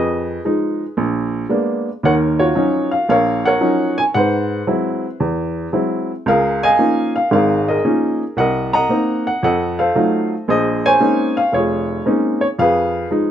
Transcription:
0.00 0.37 F2 medium
0.00 0.94 G#4 soft
0.00 0.94 B4 medium
0.00 0.41 D#5 medium
0.45 0.83 F3 soft
0.45 0.82 G#3 soft
0.45 0.83 D#4 medium
0.97 1.43 A#1 medium
1.49 1.88 G#3 medium
1.49 1.88 A#3 soft
1.49 1.88 B3 soft
1.49 1.88 D4 medium
2.03 2.49 D#2 medium
2.03 2.49 D#3 medium
2.03 3.06 A#4 medium
2.03 2.38 C#5 medium
2.03 2.13 F#5 medium
2.39 3.41 F4 medium
2.39 3.41 F#4 medium
2.39 2.89 C#5 medium
2.55 2.93 F3 soft
2.55 2.93 F#3 soft
2.55 2.94 C#4 soft
2.55 2.94 D#4 medium
2.91 3.07 F5 medium
3.09 3.55 A#1 medium
3.09 3.45 A#4 medium
3.09 3.46 C#5 medium
3.09 3.46 F5 medium
3.46 4.12 A#4 medium
3.46 4.12 C#5 medium
3.46 3.94 F#5 medium
3.61 3.99 F3 medium
3.61 3.99 F#3 soft
3.61 3.99 C#4 soft
3.61 3.99 D#4 medium
3.98 4.03 G#5 medium
4.14 4.61 G#2 medium
4.14 5.17 B4 medium
4.14 5.17 C5 medium
4.14 4.64 F#5 medium
4.67 5.05 F#3 soft
4.67 5.05 G#3 soft
4.67 5.05 C4 soft
4.67 5.05 E4 medium
5.20 5.66 E2 medium
5.73 6.11 F#3 soft
5.73 6.11 G#3 soft
5.73 6.11 C4 soft
5.73 6.11 E4 medium
6.26 6.72 C#2 medium
6.26 7.29 G#4 medium
6.26 7.29 A#4 medium
6.26 6.60 F5 medium
6.63 7.65 D#5 medium
6.63 7.14 F5 medium
6.63 7.12 G#5 loud
6.79 7.16 F3 soft
6.79 7.16 A#3 soft
6.79 7.16 C#4 soft
6.79 7.16 D#4 medium
7.16 7.32 F5 medium
7.31 7.77 G#1 medium
7.31 7.77 G#2 medium
7.31 7.69 A#4 medium
7.31 7.66 F5 medium
7.36 7.69 G#4 medium
7.68 8.34 G#4 medium
7.68 8.34 A#4 medium
7.68 8.17 D#5 medium
7.85 8.22 F3 medium
7.85 8.22 A#3 soft
7.85 8.22 C#4 soft
7.85 8.22 D#4 medium
8.37 8.83 C2 medium
8.37 9.40 A#4 medium
8.37 8.73 D#5 medium
8.37 8.73 F#5 medium
8.73 9.39 D#5 medium
8.73 9.25 F#5 medium
8.73 9.27 A#5 loud
8.89 9.27 A#3 medium
8.89 9.28 C4 soft
8.89 9.28 D#4 medium
9.27 9.43 F#5 medium
9.43 9.89 F2 medium
9.43 9.78 A4 medium
9.43 10.45 D#5 medium
9.43 9.80 F#5 medium
9.79 10.45 A4 soft
9.79 10.45 C5 medium
9.79 10.28 F5 medium
9.95 10.33 F#3 medium
9.95 10.33 A3 soft
9.95 10.33 D#4 soft
9.95 10.33 F4 medium
10.48 10.94 A#1 medium
10.48 11.50 G#4 medium
10.48 10.84 C5 medium
10.48 10.86 D#5 medium
10.86 11.86 C5 medium
10.86 11.53 C#5 medium
10.86 11.39 G#5 loud
11.00 11.38 G#3 soft
11.00 11.38 A#3 soft
11.00 11.38 C4 soft
11.00 11.38 C#4 soft
11.00 11.38 D#4 medium
11.37 11.54 F5 medium
11.52 11.99 F1 medium
11.52 12.56 F4 medium
11.52 12.56 G#4 medium
11.52 12.03 C#5 medium
12.06 12.43 G#3 soft
12.06 12.44 A#3 soft
12.06 12.44 C4 soft
12.06 12.44 C#4 soft
12.06 12.44 D#4 medium
12.41 12.46 C#5 medium
12.59 13.05 F2 medium
12.59 13.30 G#4 medium
12.59 13.30 B4 medium
12.59 13.08 F5 medium
13.11 13.30 F3 soft
13.11 13.30 G#3 soft
13.11 13.30 D#4 medium

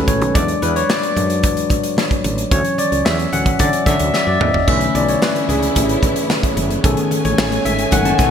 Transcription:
0.00 0.37 D#3 soft
0.00 0.34 G#3 soft
0.00 0.37 A3 soft
0.00 0.37 C#4 medium
0.00 0.37 F#4 medium
0.00 0.37 A4 medium
0.00 0.37 B4 medium
0.08 0.22 A1 medium
0.08 0.33 C#5 medium
0.08 kick medium
0.08 closed hi-hat medium
0.08 high conga medium
0.22 0.31 B1 medium
0.22 closed hi-hat soft
0.34 0.55 E2 loud
0.34 0.70 F#3 soft
0.34 0.71 G#3 soft
0.34 0.71 D4 medium
0.34 0.60 D5 loud
0.34 kick loud
0.34 closed hi-hat medium
0.48 closed hi-hat soft
0.62 0.82 E2 medium
0.62 0.75 B4 medium
0.62 closed hi-hat medium
0.62 muted conga medium
0.76 0.90 C#5 loud
0.76 closed hi-hat soft
0.89 1.66 D5 medium
0.89 snare loud
0.89 high conga medium
1.03 closed hi-hat medium
1.16 1.44 F#2 medium
1.16 1.41 F#3 medium
1.16 1.41 G#3 soft
1.16 1.41 D4 medium
1.16 closed hi-hat medium
1.16 muted conga soft
1.16 low conga medium
1.30 closed hi-hat medium
1.43 1.63 E2 loud
1.43 kick loud
1.43 closed hi-hat medium
1.43 muted conga soft
1.57 closed hi-hat medium
1.70 kick medium
1.70 closed hi-hat medium
1.70 muted conga soft
1.70 low conga medium
1.84 closed hi-hat medium
1.97 snare medium
1.97 high conga medium
2.11 kick medium
2.11 closed hi-hat soft
2.24 2.44 A1 medium
2.24 closed hi-hat medium
2.24 high conga medium
2.38 closed hi-hat soft
2.51 2.61 D2 medium
2.51 3.31 E3 soft
2.51 3.32 F#3 soft
2.51 3.32 C#4 medium
2.51 2.77 C#5 medium
2.51 kick loud
2.51 closed hi-hat medium
2.65 closed hi-hat medium
2.78 3.04 D5 medium
2.78 closed hi-hat medium
2.78 muted conga medium
2.92 3.02 C#2 medium
2.92 closed hi-hat soft
3.05 3.25 E2 medium
3.05 3.17 E5 loud
3.05 snare loud
3.05 high conga medium
3.19 closed hi-hat soft
3.32 3.52 D2 medium
3.32 3.57 E3 soft
3.32 3.57 F#3 soft
3.32 3.57 C#4 medium
3.32 3.58 F#5 loud
3.32 closed hi-hat medium
3.32 muted conga soft
3.32 low conga medium
3.46 kick medium
3.46 closed hi-hat medium
3.59 3.70 D3 loud
3.59 3.85 D5 loud
3.59 kick medium
3.59 closed hi-hat medium
3.59 muted conga soft
3.59 low conga medium
3.73 closed hi-hat medium
3.86 3.96 D3 medium
3.86 4.12 E5 loud
3.86 kick medium
3.86 snare soft
3.86 closed hi-hat medium
3.86 muted conga soft
3.86 low conga medium
3.99 4.10 D2 medium
3.99 closed hi-hat medium
4.14 4.28 E5 medium
4.14 snare medium
4.14 high conga medium
4.27 4.37 F#2 medium
4.27 4.34 D5 medium
4.40 4.50 E2 medium
4.40 4.66 D#5 medium
4.40 mid tom medium
4.40 high conga medium
4.54 4.64 F#1 medium
4.54 floor tom medium
4.67 4.87 B1 loud
4.67 5.45 D3 medium
4.67 6.82 D3 medium
4.67 5.45 E3 soft
4.67 5.45 A3 medium
4.67 8.30 A3 medium
4.67 8.30 B3 medium
4.67 6.82 C#4 medium
4.67 5.45 C#4 medium
4.67 6.82 E4 medium
4.67 4.96 E5 medium
4.67 kick loud
4.67 splash medium
4.81 closed hi-hat medium
4.95 5.14 B1 loud
4.95 5.08 D5 medium
4.95 closed hi-hat medium
4.95 muted conga medium
5.09 5.15 C#5 medium
5.09 closed hi-hat soft
5.22 5.34 B4 medium
5.22 snare loud
5.22 high conga medium
5.36 closed hi-hat soft
5.49 5.68 C#2 medium
5.49 6.26 G#4 medium
5.49 closed hi-hat medium
5.49 muted conga soft
5.49 low conga medium
5.63 closed hi-hat medium
5.75 5.96 A1 loud
5.75 kick medium
5.75 closed hi-hat medium
5.75 muted conga soft
5.89 closed hi-hat medium
6.03 kick medium
6.03 closed hi-hat medium
6.03 muted conga soft
6.03 low conga medium
6.16 closed hi-hat medium
6.30 snare loud
6.30 high conga medium
6.43 kick medium
6.43 closed hi-hat soft
6.57 6.76 F#1 medium
6.57 closed hi-hat medium
6.57 high conga medium
6.71 closed hi-hat soft
6.83 6.94 B1 medium
6.83 7.61 D#3 medium
6.83 8.30 D#3 medium
6.83 7.61 A3 soft
6.83 8.30 C#4 medium
6.83 7.61 C#4 medium
6.83 7.61 G#4 soft
6.83 7.22 A4 medium
6.83 8.30 G#5 medium
6.83 kick loud
6.83 closed hi-hat medium
6.97 closed hi-hat medium
7.11 closed hi-hat medium
7.11 muted conga medium
7.25 7.35 A1 medium
7.25 7.62 C#5 medium
7.25 closed hi-hat soft
7.38 7.58 A1 medium
7.38 snare loud
7.38 high conga medium
7.52 closed hi-hat medium
7.65 7.85 G#1 medium
7.65 7.90 E5 medium
7.65 closed hi-hat medium
7.65 muted conga soft
7.65 low conga medium
7.79 closed hi-hat medium
7.91 8.12 F#1 medium
7.91 8.16 D#3 soft
7.91 8.16 G#3 soft
7.91 8.16 A3 soft
7.91 8.17 C#4 medium
7.91 8.06 F#5 loud
7.91 kick medium
7.91 closed hi-hat medium
7.91 muted conga soft
7.91 low conga medium
8.05 8.18 A5 medium
8.05 closed hi-hat medium
8.18 8.30 B1 medium
8.18 8.26 G#5 medium
8.18 kick medium
8.18 snare soft
8.18 closed hi-hat medium
8.18 muted conga soft
8.18 low conga medium

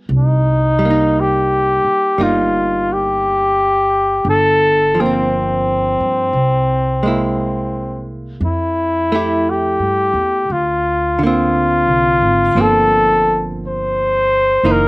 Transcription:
0.00 0.11 F4 soft
0.00 0.12 G#4 soft
0.09 1.80 C2 medium
0.17 1.22 D#4 medium
0.79 2.17 G3 soft
0.85 2.18 A#3 soft
0.90 2.20 D#4 soft
1.20 2.24 G4 medium
1.84 muted upright bass stroke soft
2.18 4.21 G1 medium
2.18 4.25 G3 soft
2.18 4.25 A#3 soft
2.18 4.26 D#4 soft
2.23 2.94 F4 medium
2.93 4.27 G4 medium
4.25 5.95 G1 medium
4.29 5.02 A4 medium
4.95 6.31 F3 soft
5.00 6.34 A#3 soft
5.00 8.10 C4 medium
5.06 6.37 C4 soft
6.00 6.30 G2 medium
6.33 8.37 C2 medium
7.03 8.40 G#3 soft
7.03 8.41 A#3 soft
7.07 8.42 E4 soft
8.41 9.75 F2 medium
8.45 9.51 E4 medium
9.12 10.49 A3 soft
9.12 10.50 E4 soft
9.12 10.51 G4 soft
9.50 10.54 G4 medium
9.79 10.12 G2 soft
10.14 10.46 E2 medium
10.50 11.84 D2 medium
10.50 11.22 F4 medium
11.19 12.56 D3 soft
11.23 12.56 A#3 soft
11.23 12.57 C4 soft
11.23 12.62 F4 medium
11.87 12.19 C2 soft
12.21 12.54 G#1 soft
12.55 14.59 G1 medium
12.55 14.64 F3 soft
12.55 14.64 A#3 soft
12.55 14.65 C4 soft
12.61 13.45 A4 medium
13.68 14.73 C5 medium
14.63 14.88 F#1 medium
14.63 14.88 E3 soft
14.63 14.88 A#3 soft
14.63 14.88 D#4 soft
14.72 14.88 A#4 medium

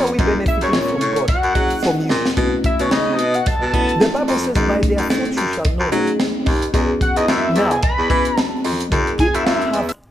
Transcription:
0.00 0.11 F2 medium
0.07 closed hi-hat soft
0.19 0.38 F#2 loud
0.19 1.06 A#3 medium
0.19 1.06 C#4 medium
0.19 1.06 E4 medium
0.19 0.26 F#4 medium
0.19 kick loud
0.19 closed hi-hat medium
0.19 cowbell medium
0.26 1.10 G#4 medium
0.46 0.61 E5 medium
0.46 kick medium
0.46 closed hi-hat medium
0.61 0.75 F#2 medium
0.61 0.74 C#5 medium
0.61 closed hi-hat soft
0.73 0.93 A#2 medium
0.73 1.25 C#5 medium
0.73 snare loud
0.73 cowbell medium
0.88 closed hi-hat soft
1.00 1.20 A2 medium
1.00 closed hi-hat medium
1.16 closed hi-hat soft
1.28 2.06 F#5 loud
1.28 kick loud
1.28 closed hi-hat medium
1.28 cowbell medium
1.43 1.52 F#2 medium
1.43 closed hi-hat soft
1.55 1.75 F#3 loud
1.55 2.21 A#3 medium
1.55 2.21 C#4 medium
1.55 2.22 E4 medium
1.55 2.22 G#4 medium
1.55 kick medium
1.55 closed hi-hat medium
1.55 cowbell medium
1.70 closed hi-hat soft
1.83 snare medium
1.83 cowbell medium
2.09 2.29 A#2 medium
2.09 snare medium
2.09 cowbell medium
2.25 snare medium
2.37 2.56 B2 loud
2.37 3.24 A3 medium
2.37 3.24 C#4 medium
2.37 3.24 E4 medium
2.37 3.24 F#4 medium
2.37 kick loud
2.37 closed hi-hat medium
2.37 cowbell medium
2.64 2.82 E5 medium
2.64 kick medium
2.64 closed hi-hat medium
2.79 2.88 B2 medium
2.79 2.92 C#5 medium
2.79 closed hi-hat medium
2.91 3.20 C#3 medium
2.91 3.37 D#5 medium
2.91 snare loud
2.91 cowbell medium
3.19 3.38 B2 loud
3.19 closed hi-hat medium
3.34 3.48 F#5 loud
3.34 closed hi-hat soft
3.46 4.28 A5 loud
3.46 kick loud
3.46 closed hi-hat medium
3.46 cowbell medium
3.61 3.70 B2 medium
3.73 4.40 A3 medium
3.73 3.93 B3 loud
3.73 4.40 C#4 medium
3.73 4.40 E4 medium
3.73 4.40 F#4 medium
3.73 kick medium
3.73 closed hi-hat medium
3.73 cowbell medium
3.89 closed hi-hat soft
4.01 snare loud
4.01 cowbell medium
4.16 closed hi-hat soft
4.28 4.47 F2 medium
4.28 open hi-hat medium
4.28 cowbell medium
4.44 closed hi-hat soft
4.55 4.75 F#2 loud
4.55 5.43 A3 medium
4.55 5.43 C#4 medium
4.55 5.43 D#4 medium
4.55 5.43 G#4 loud
4.55 kick loud
4.55 closed hi-hat medium
4.55 cowbell medium
4.83 kick medium
4.83 closed hi-hat medium
4.97 5.06 F#2 medium
4.97 closed hi-hat medium
5.09 5.29 A2 medium
5.09 snare loud
5.09 cowbell medium
5.25 closed hi-hat soft
5.37 5.56 F#2 medium
5.37 closed hi-hat medium
5.53 closed hi-hat medium
5.65 kick loud
5.65 closed hi-hat medium
5.65 cowbell medium
5.80 5.88 F#2 loud
5.92 6.11 F#3 loud
5.92 6.58 A3 medium
5.92 6.58 C#4 medium
5.92 6.58 D#4 medium
5.92 6.58 G#4 loud
5.92 closed hi-hat medium
5.92 cowbell medium
6.07 closed hi-hat soft
6.20 snare loud
6.20 cowbell medium
6.46 6.66 D#2 medium
6.46 kick medium
6.46 open hi-hat medium
6.46 cowbell medium
6.62 closed hi-hat medium
6.73 6.93 E2 loud
6.73 7.60 B3 medium
6.73 7.61 C#4 medium
6.73 7.61 F#4 medium
6.73 7.61 G#4 medium
6.73 kick loud
6.73 closed hi-hat medium
6.73 cowbell medium
7.01 7.18 F#5 medium
7.01 kick medium
7.01 closed hi-hat medium
7.16 7.25 E2 medium
7.16 7.30 D#5 medium
7.16 closed hi-hat medium
7.28 7.47 F#2 medium
7.28 7.72 E5 loud
7.28 snare loud
7.28 cowbell medium
7.55 7.75 E2 medium
7.55 closed hi-hat medium
7.71 7.82 G#5 medium
7.71 closed hi-hat medium
7.83 8.39 B5 loud
7.83 kick loud
7.83 closed hi-hat medium
7.83 cowbell medium
7.98 8.06 E2 medium
8.10 8.29 E3 loud
8.10 8.76 B3 medium
8.10 8.76 C#4 medium
8.10 8.76 F#4 medium
8.10 8.76 G#4 medium
8.10 kick medium
8.10 closed hi-hat medium
8.10 cowbell medium
8.25 closed hi-hat medium
8.37 8.61 A5 loud
8.37 snare loud
8.37 cowbell medium
8.64 8.84 F2 medium
8.64 open hi-hat medium
8.64 cowbell medium
8.80 closed hi-hat medium
8.92 9.11 F#2 loud
8.92 9.79 A#3 medium
8.92 9.79 C#4 medium
8.92 9.79 E4 medium
8.92 9.79 G#4 medium
8.92 kick medium
8.92 closed hi-hat medium
8.92 cowbell medium
9.07 closed hi-hat soft
9.19 9.36 G#5 loud
9.19 kick medium
9.19 closed hi-hat medium
9.34 9.43 F#2 medium
9.34 9.46 E5 medium
9.34 closed hi-hat soft
9.46 9.65 F#2 medium
9.46 9.86 E5 loud
9.46 snare loud
9.46 cowbell medium
9.62 closed hi-hat soft
9.73 9.92 E2 medium
9.73 closed hi-hat medium
9.89 9.92 F#5 loud
9.89 closed hi-hat medium

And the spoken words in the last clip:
are we benefiting from God? From you. Yeah. So good. The Bible says, by their fruits you shall know them. Now, people have